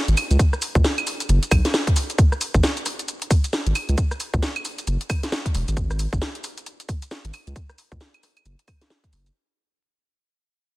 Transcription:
0.08 0.15 G#1 loud
0.08 closed hi-hat medium
0.08 shaker soft
0.17 open hi-hat loud
0.17 claves medium
0.17 shaker medium
0.31 0.37 C#2 loud
0.31 closed hi-hat soft
0.31 shaker soft
0.39 kick loud
0.39 closed hi-hat medium
0.39 shaker soft
0.53 cross-stick medium
0.53 shaker soft
0.62 open hi-hat loud
0.62 shaker medium
0.75 0.82 C#2 loud
0.75 kick loud
0.75 shaker soft
0.84 snare loud
0.84 shaker soft
0.98 closed hi-hat soft
0.98 claves medium
0.98 shaker soft
1.07 open hi-hat loud
1.07 shaker medium
1.20 closed hi-hat medium
1.20 shaker soft
1.29 1.39 F#1 loud
1.29 closed hi-hat medium
1.29 shaker soft
1.43 closed hi-hat medium
1.43 shaker soft
1.51 1.61 B1 medium
1.51 kick loud
1.51 cross-stick medium
1.51 open hi-hat loud
1.51 claves medium
1.51 shaker medium
1.65 snare medium
1.65 closed hi-hat medium
1.65 shaker soft
1.74 snare loud
1.74 shaker soft
1.87 kick medium
1.87 closed hi-hat medium
1.87 shaker soft
1.96 open hi-hat loud
1.96 shaker medium
2.10 closed hi-hat soft
2.10 shaker soft
2.18 kick loud
2.18 closed hi-hat medium
2.18 shaker soft
2.32 cross-stick medium
2.32 shaker soft
2.41 open hi-hat loud
2.41 shaker medium
2.54 2.61 G#1 medium
2.54 kick loud
2.54 shaker soft
2.63 snare loud
2.63 shaker soft
2.77 closed hi-hat soft
2.77 shaker soft
2.86 cross-stick soft
2.86 open hi-hat loud
2.86 shaker medium
2.99 closed hi-hat medium
2.99 shaker soft
3.08 closed hi-hat medium
3.08 shaker soft
3.22 closed hi-hat medium
3.22 shaker soft
3.31 kick loud
3.31 open hi-hat loud
3.31 shaker medium
3.44 closed hi-hat medium
3.44 shaker soft
3.53 snare loud
3.53 shaker soft
3.66 3.73 G#1 loud
3.66 closed hi-hat medium
3.66 shaker soft
3.75 open hi-hat loud
3.75 claves medium
3.75 shaker medium
3.89 3.95 C#2 loud
3.89 closed hi-hat soft
3.89 shaker soft
3.98 kick loud
3.98 closed hi-hat medium
3.98 shaker soft
4.11 cross-stick medium
4.11 shaker soft
4.20 open hi-hat loud
4.20 shaker medium
4.34 4.40 C#2 loud
4.34 kick loud
4.34 shaker soft
4.43 snare loud
4.43 shaker soft
4.56 closed hi-hat soft
4.56 claves medium
4.56 shaker soft
4.65 open hi-hat loud
4.65 shaker medium
4.78 closed hi-hat medium
4.78 shaker soft
4.87 4.97 F#1 loud
4.87 closed hi-hat medium
4.87 shaker soft
5.01 closed hi-hat medium
5.01 shaker soft
5.10 kick loud
5.10 cross-stick medium
5.10 open hi-hat loud
5.10 claves medium
5.10 shaker medium
5.23 snare medium
5.23 closed hi-hat medium
5.23 shaker soft
5.32 snare loud
5.32 shaker soft
5.46 kick medium
5.46 closed hi-hat medium
5.46 shaker soft
5.54 5.64 E1 medium
5.54 open hi-hat loud
5.54 shaker medium
5.68 6.07 G#1 loud
5.68 closed hi-hat soft
5.68 shaker soft
5.77 kick loud
5.77 closed hi-hat medium
5.77 shaker soft
5.91 cross-stick medium
5.91 shaker soft
5.99 open hi-hat loud
5.99 shaker medium
6.13 6.19 G#1 loud
6.13 kick loud
6.13 shaker soft
6.22 snare loud
6.22 shaker soft
6.35 closed hi-hat soft
6.35 shaker soft
6.44 open hi-hat loud
6.44 shaker medium
6.58 closed hi-hat medium
6.58 shaker soft
6.66 closed hi-hat medium
6.66 shaker soft
6.80 closed hi-hat medium
6.80 shaker soft
6.89 kick loud
6.89 open hi-hat loud
6.89 shaker medium
7.02 closed hi-hat medium
7.02 shaker soft
7.11 snare loud
7.11 shaker soft
7.25 7.31 G#1 loud
7.25 closed hi-hat medium
7.25 shaker soft
7.34 open hi-hat loud
7.34 claves medium
7.34 shaker medium
7.47 7.53 C#2 loud
7.47 closed hi-hat soft
7.47 shaker soft
7.56 kick loud
7.56 closed hi-hat medium
7.56 shaker soft
7.70 cross-stick medium
7.70 shaker soft
7.78 open hi-hat loud
7.78 shaker medium
7.92 7.98 C#2 loud
7.92 kick loud
7.92 shaker soft
8.01 snare loud
8.01 shaker soft
8.14 closed hi-hat soft
8.14 claves medium
8.14 shaker soft
8.23 cross-stick soft
8.23 open hi-hat loud
8.23 shaker medium
8.37 closed hi-hat medium
8.37 claves medium
8.37 shaker soft
8.45 8.55 F#1 loud
8.45 closed hi-hat medium
8.45 shaker soft
8.59 closed hi-hat medium
8.59 shaker soft
8.68 kick loud
8.68 cross-stick medium
8.68 open hi-hat loud
8.68 claves medium
8.68 shaker medium
8.81 snare medium
8.81 closed hi-hat medium
8.81 shaker soft
8.90 snare loud
8.90 shaker soft
9.04 kick medium
9.04 closed hi-hat medium
9.04 shaker soft
9.13 9.30 F#1 loud
9.13 open hi-hat loud
9.13 shaker medium
9.26 closed hi-hat soft
9.26 shaker soft

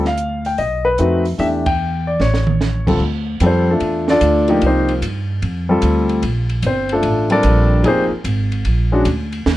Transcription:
0.00 0.55 D2 medium
0.05 0.48 F5 medium
0.05 snare soft
0.18 closed hi-hat soft
0.45 0.60 G5 medium
0.45 open hi-hat soft
0.58 0.96 B1 medium
0.58 0.87 D#5 medium
0.58 open hi-hat soft
0.85 1.23 B4 medium
0.98 1.37 F2 medium
0.98 1.23 A3 medium
0.98 1.23 C4 medium
0.98 1.24 D#4 medium
0.98 1.24 F#4 medium
0.98 closed hi-hat soft
1.25 open hi-hat soft
1.38 2.16 E2 medium
1.38 1.63 E3 medium
1.38 1.64 A3 medium
1.38 1.64 D4 medium
1.38 1.64 G4 medium
1.38 1.46 E5 medium
1.38 open hi-hat soft
1.66 2.08 G5 medium
1.66 kick medium
1.66 ride medium
2.07 2.21 D5 medium
2.20 2.97 A1 medium
2.20 2.84 C#5 medium
2.20 snare soft
2.34 snare medium
2.47 mid tom medium
2.61 snare medium
2.87 2.99 D3 medium
2.87 3.00 G3 medium
2.87 3.00 C4 medium
2.87 3.00 F4 medium
2.87 3.00 A4 medium
2.87 kick medium
2.87 crash medium
3.00 3.40 D2 medium
3.40 3.80 F2 medium
3.40 3.66 G3 medium
3.40 3.46 C4 medium
3.40 3.45 F4 medium
3.40 3.45 A4 medium
3.40 hi-hat pedal medium
3.40 ride medium
3.46 3.70 C4 medium
3.46 3.69 F4 medium
3.46 3.69 A4 medium
3.46 3.70 C5 medium
3.71 4.07 A3 soft
3.71 4.07 D4 soft
3.71 4.07 F4 soft
3.71 4.07 A4 medium
3.80 4.20 E2 medium
3.80 ride medium
4.08 4.60 D4 medium
4.08 4.60 F4 medium
4.08 4.60 A4 medium
4.08 4.59 D5 medium
4.08 snare medium
4.21 4.61 D2 medium
4.21 hi-hat pedal medium
4.21 ride medium
4.48 5.00 F3 medium
4.48 5.00 A#3 medium
4.48 4.65 D#4 medium
4.48 4.66 G4 medium
4.48 ride soft
4.61 5.01 C2 medium
4.61 ride medium
4.66 4.91 C4 medium
4.66 4.91 D#4 medium
4.66 4.91 G4 medium
4.66 4.91 C5 medium
4.89 ride soft
5.02 5.41 G2 medium
5.02 hi-hat pedal soft
5.02 ride medium
5.42 5.82 F2 medium
5.42 ride medium
5.69 6.21 G3 medium
5.69 6.21 C4 medium
5.69 6.21 F4 medium
5.69 6.22 A4 medium
5.82 6.22 D2 medium
5.82 hi-hat pedal medium
5.82 ride medium
6.09 ride soft
6.23 6.62 A#1 medium
6.23 ride medium
6.49 ride soft
6.62 7.02 G1 medium
6.62 hi-hat pedal medium
6.62 ride medium
6.66 6.92 C4 medium
6.66 6.91 C5 medium
6.89 7.30 A3 medium
6.89 7.29 F4 medium
6.89 7.29 A4 medium
6.89 ride soft
6.93 7.30 D4 medium
7.03 7.43 A1 medium
7.03 ride medium
7.30 7.82 G3 medium
7.30 7.82 C4 medium
7.30 7.82 D4 medium
7.30 7.82 F4 medium
7.30 7.82 A4 medium
7.30 7.82 A#4 medium
7.30 7.82 D5 loud
7.30 ride soft
7.43 7.83 A#1 medium
7.43 hi-hat pedal medium
7.43 ride medium
7.83 8.10 F1 medium
7.83 8.08 F3 medium
7.83 8.09 A#3 medium
7.83 8.09 D#4 medium
7.83 8.10 G#4 medium
7.83 ride medium
7.88 8.03 C4 medium
7.88 8.04 G4 medium
7.88 8.03 C5 medium
8.11 muted upright bass stroke soft
8.24 8.64 G#1 medium
8.24 hi-hat pedal soft
8.24 ride medium
8.52 ride soft
8.65 9.05 A#1 medium
8.65 ride medium
8.92 9.05 G#3 medium
8.92 9.05 C#4 medium
8.92 9.05 D4 medium
8.92 9.05 F#4 medium
9.05 9.45 D2 medium
9.05 hi-hat pedal medium
9.05 ride medium
9.32 ride soft
9.46 9.57 D#2 medium
9.46 snare medium

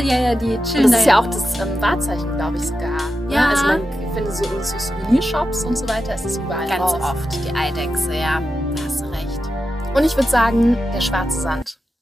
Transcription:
0.00 0.42 C2 medium
0.00 0.42 C3 medium
0.00 0.31 C4 loud
0.00 0.42 C4 medium
0.00 0.42 D#4 medium
0.00 0.42 G4 medium
0.10 open hi-hat medium
0.45 3.32 A#1 medium
0.45 3.32 F3 medium
0.45 3.32 A#3 medium
0.45 3.32 D4 medium
0.45 1.40 F4 loud
1.54 2.64 D4 loud
1.54 open hi-hat medium
2.63 3.57 F4 loud
2.99 open hi-hat medium
3.35 6.21 F1 medium
3.35 9.10 D#3 medium
3.35 6.21 F3 medium
3.35 9.10 C4 medium
3.35 6.21 A4 medium
4.44 open hi-hat medium
5.16 6.10 A4 medium
5.88 open hi-hat medium
6.24 9.10 C2 medium
6.24 9.11 C3 medium
6.24 7.18 G4 loud
6.24 9.11 G4 medium
7.33 8.42 F4 loud
7.33 open hi-hat medium
8.41 9.35 D4 loud
8.77 open hi-hat medium
9.13 11.62 G1 medium
9.13 11.62 G3 medium
9.13 11.62 D4 medium
9.13 11.62 F4 medium
9.13 11.62 A#4 medium
10.22 open hi-hat medium
10.94 11.62 C4 medium

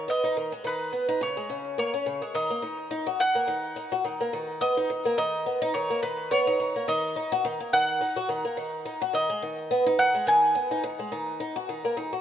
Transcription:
0.08 0.23 B3 medium
0.08 0.62 D#5 medium
0.24 0.35 D#4 medium
0.37 0.51 D#3 medium
0.52 0.64 G#3 medium
0.64 0.92 D#3 medium
0.64 1.22 B4 medium
0.92 1.08 B3 medium
1.09 1.20 D#4 medium
1.21 1.36 C#3 medium
1.21 1.78 C#5 medium
1.37 1.49 G#3 medium
1.49 1.77 C#3 medium
1.78 1.93 A#3 medium
1.78 2.35 C#5 medium
1.94 2.05 C#4 medium
2.06 2.21 C#3 medium
2.22 2.33 G#3 medium
2.35 2.49 D#3 medium
2.35 3.23 D#5 medium
2.50 2.62 A#3 medium
2.62 2.90 D#3 medium
2.91 3.06 D#4 medium
3.07 3.18 F#4 medium
3.20 3.34 D#3 medium
3.20 4.29 F#5 loud
3.35 3.47 A#3 medium
3.48 3.75 D#3 medium
3.76 3.91 D#4 medium
3.92 4.03 F#4 loud
4.05 4.19 D#3 medium
4.21 4.32 A#3 medium
4.33 4.60 D#3 medium
4.61 4.76 B3 medium
4.61 5.17 D#5 medium
4.77 4.89 D#4 medium
4.90 5.04 D#3 medium
5.05 5.17 A#3 medium
5.18 5.45 D#3 medium
5.18 5.71 D#5 medium
5.46 5.61 B3 medium
5.62 5.73 D#4 loud
5.74 5.89 D#3 medium
5.74 6.02 C#5 medium
5.90 6.02 A#3 medium
6.03 6.30 D#3 medium
6.03 6.31 B4 medium
6.31 6.46 B3 medium
6.31 6.88 C#5 medium
6.47 6.58 D#4 medium
6.60 6.74 D#3 medium
6.76 6.87 A#3 medium
6.88 7.15 D#3 medium
6.88 7.76 D#5 medium
7.16 7.31 D#4 medium
7.32 7.43 F#4 loud
7.45 7.59 D#3 medium
7.60 7.72 A#3 medium
7.73 8.00 D#3 medium
7.73 9.19 F#5 loud
8.01 8.16 D#4 medium
8.16 8.28 F#4 medium
8.29 8.43 D#3 medium
8.45 8.56 A#3 medium
8.57 8.84 D#3 medium
8.85 9.01 D#4 medium
9.02 9.13 F#4 loud
9.13 9.28 D#3 medium
9.13 9.95 D#5 loud
9.30 9.41 G#3 medium
9.42 9.70 D#3 medium
9.71 9.86 B3 medium
9.86 9.98 D#4 loud
9.99 10.13 D#3 medium
9.99 10.28 F#5 loud
10.14 10.26 G#3 medium
10.27 10.54 D#3 medium
10.27 10.81 G#5 medium
10.55 10.71 B3 medium
10.71 10.83 D#4 medium
10.84 10.98 D#3 medium
10.99 11.11 G#3 medium
11.12 11.39 D#3 medium
11.40 11.56 D#4 medium
11.56 11.67 F#4 loud
11.69 11.83 D#3 medium
11.85 11.96 A#3 medium
11.97 12.11 D#3 medium
12.13 12.20 F#4 medium

